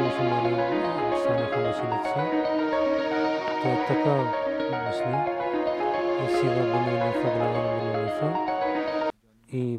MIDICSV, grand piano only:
0, 0, Header, 1, 2, 480
1, 0, Start_track
1, 0, Tempo, 535714
1, 39, Time_signature, 3, 2, 24, 8
1, 8155, End_track
2, 0, Start_track
2, 0, Title_t, "Grand piano"
2, 0, Program_c, 0, 0
2, 164, Note_on_c, 0, 65, 58
2, 317, Note_off_c, 0, 65, 0
2, 402, Note_on_c, 0, 73, 65
2, 520, Note_on_c, 0, 71, 64
2, 556, Note_off_c, 0, 73, 0
2, 643, Note_on_c, 0, 63, 85
2, 676, Note_off_c, 0, 71, 0
2, 797, Note_off_c, 0, 63, 0
2, 881, Note_on_c, 0, 68, 67
2, 1000, Note_on_c, 0, 73, 86
2, 1036, Note_off_c, 0, 68, 0
2, 1119, Note_on_c, 0, 61, 75
2, 1156, Note_off_c, 0, 73, 0
2, 1275, Note_off_c, 0, 61, 0
2, 1366, Note_on_c, 0, 68, 89
2, 1518, Note_off_c, 0, 68, 0
2, 1601, Note_on_c, 0, 66, 61
2, 1756, Note_off_c, 0, 66, 0
2, 1841, Note_on_c, 0, 73, 66
2, 1957, Note_on_c, 0, 71, 69
2, 1996, Note_off_c, 0, 73, 0
2, 2080, Note_on_c, 0, 63, 80
2, 2115, Note_off_c, 0, 71, 0
2, 2236, Note_off_c, 0, 63, 0
2, 2322, Note_on_c, 0, 70, 71
2, 2442, Note_on_c, 0, 73, 92
2, 2476, Note_off_c, 0, 70, 0
2, 2562, Note_on_c, 0, 61, 69
2, 2596, Note_off_c, 0, 73, 0
2, 2716, Note_off_c, 0, 61, 0
2, 2796, Note_on_c, 0, 70, 78
2, 2954, Note_off_c, 0, 70, 0
2, 3039, Note_on_c, 0, 66, 59
2, 3195, Note_off_c, 0, 66, 0
2, 3282, Note_on_c, 0, 73, 57
2, 3401, Note_on_c, 0, 71, 59
2, 3436, Note_off_c, 0, 73, 0
2, 3518, Note_on_c, 0, 63, 65
2, 3556, Note_off_c, 0, 71, 0
2, 3675, Note_off_c, 0, 63, 0
2, 3758, Note_on_c, 0, 70, 56
2, 3881, Note_on_c, 0, 73, 78
2, 3915, Note_off_c, 0, 70, 0
2, 3998, Note_on_c, 0, 61, 58
2, 4036, Note_off_c, 0, 73, 0
2, 4155, Note_off_c, 0, 61, 0
2, 4239, Note_on_c, 0, 70, 73
2, 4395, Note_off_c, 0, 70, 0
2, 4478, Note_on_c, 0, 65, 58
2, 4635, Note_off_c, 0, 65, 0
2, 4717, Note_on_c, 0, 73, 54
2, 4835, Note_on_c, 0, 71, 62
2, 4875, Note_off_c, 0, 73, 0
2, 4959, Note_on_c, 0, 63, 69
2, 4994, Note_off_c, 0, 71, 0
2, 5115, Note_off_c, 0, 63, 0
2, 5197, Note_on_c, 0, 68, 61
2, 5317, Note_on_c, 0, 73, 77
2, 5355, Note_off_c, 0, 68, 0
2, 5475, Note_off_c, 0, 73, 0
2, 5680, Note_on_c, 0, 68, 79
2, 5835, Note_off_c, 0, 68, 0
2, 5918, Note_on_c, 0, 65, 53
2, 6075, Note_off_c, 0, 65, 0
2, 6157, Note_on_c, 0, 73, 61
2, 6279, Note_on_c, 0, 71, 58
2, 6314, Note_off_c, 0, 73, 0
2, 6402, Note_on_c, 0, 63, 68
2, 6435, Note_off_c, 0, 71, 0
2, 6556, Note_off_c, 0, 63, 0
2, 6643, Note_on_c, 0, 68, 62
2, 6762, Note_on_c, 0, 73, 72
2, 6797, Note_off_c, 0, 68, 0
2, 6916, Note_off_c, 0, 73, 0
2, 7119, Note_on_c, 0, 68, 71
2, 7275, Note_off_c, 0, 68, 0
2, 7362, Note_on_c, 0, 66, 56
2, 7516, Note_off_c, 0, 66, 0
2, 7601, Note_on_c, 0, 73, 58
2, 7720, Note_on_c, 0, 71, 64
2, 7756, Note_off_c, 0, 73, 0
2, 7840, Note_on_c, 0, 63, 78
2, 7876, Note_off_c, 0, 71, 0
2, 7996, Note_off_c, 0, 63, 0
2, 8076, Note_on_c, 0, 70, 62
2, 8155, Note_off_c, 0, 70, 0
2, 8155, End_track
0, 0, End_of_file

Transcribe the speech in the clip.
мусулмана станаха мъченици. Той така мисли. И сега Бану глава на Бану Нифа и